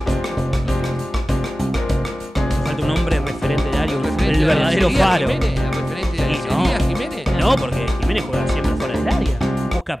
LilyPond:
<<
  \new Staff \with { instrumentName = "Grand piano" } { \time 4/4 \key f \dorian \tempo 4 = 98 << { r1 | r4 \tuplet 3/2 { r8. d''16 ees''8 } f''8 g''8 aes''8 aes''8 | r1 | r1 | } \\ { <f aes c' d' g'>8. r16 <f aes c' d' g'>8. r16 <f aes c' d' g'>8 r16 <f aes c' d' bes'>8. r16 <f aes c' d' aes'>16~ | <f aes c' d' aes'>16 r16 <f aes c' d' g'>8. r16 <f aes c' d' g'>8 r16 <f aes c' d' g'>8. r16 <f aes c' d' g'>8 r16 | <f aes c' d' bes'>8. r16 <f aes c' d' g'>8. r16 <f aes c' d' g'>8 r16 <f aes c' d' f'>8. r16 <f aes c' d' f'>16~ | <f aes c' d' f'>16 r16 <f aes c' d' g'>8. r16 <f aes c' d' g'>8 r16 <f aes c' d' g'>8. r16 <f aes c' d' g'>8 r16 | } >> }
  \new Staff \with { instrumentName = "Slap bass" } { \clef bass \time 4/4 \key f \dorian f,,16 r16 f,,4~ f,,16 r16 f,,16 r16 c,16 r16 f,,16 r8 f,,16~ | f,,8 f,,16 r16 bes,,8 f,,16 r16 d,16 r16 d,16 c,16 r16 c,8 r16 | f,,16 r16 f,,4~ f,,16 r16 f,,16 r16 c,16 r16 f,,16 r8 f,,16~ | f,,8 f,,16 r16 bes,,8 f,,16 r16 d,16 r16 d,16 c,16 r16 c,8 r16 | }
  \new DrumStaff \with { instrumentName = "Drums" } \drummode { \time 4/4 <hh bd>16 <hh ss>16 hh16 <hh bd ss>16 <hh bd>16 <hh ss>16 hh16 <bd ss>16 <hh bd>16 <hh ss>16 hh16 <hh bd ss>16 <hh bd>16 <hh ss>16 hh16 <bd ss>16 | <hh bd>16 <hh ss>16 hh16 <hh bd ss>16 <hh bd>16 <hh ss>16 hh16 <bd ss>16 <hh bd>16 <hh ss>16 hh16 <hh bd ss>16 <hh bd>16 ss16 hh16 <hh bd ss>16 | <hh bd>16 <hh ss>16 hh16 <hh bd ss>16 <hh bd>16 <hh ss>16 hh16 <bd ss>16 <hh bd>16 <hh ss>16 hh16 <hh bd ss>16 <hh bd>16 <hh ss>16 hh16 <bd ss>16 | <hh bd>16 <hh ss>16 hh16 <hh bd ss>16 <hh bd>16 <hh ss>16 hh16 <bd ss>16 <hh bd>16 <hh ss>16 hh16 <hh bd ss>16 <hh bd>16 ss16 hh16 <hh bd ss>16 | }
>>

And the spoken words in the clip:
dos extremos 4-3-3. Te falta un hombre referente de área, un- el, referente de área, verdadero ¿sería faro. Jiménez? ¿El referente de área Y sería no. Jiménez? No. No. porque Jiménez juega siempre fuera del área. Busca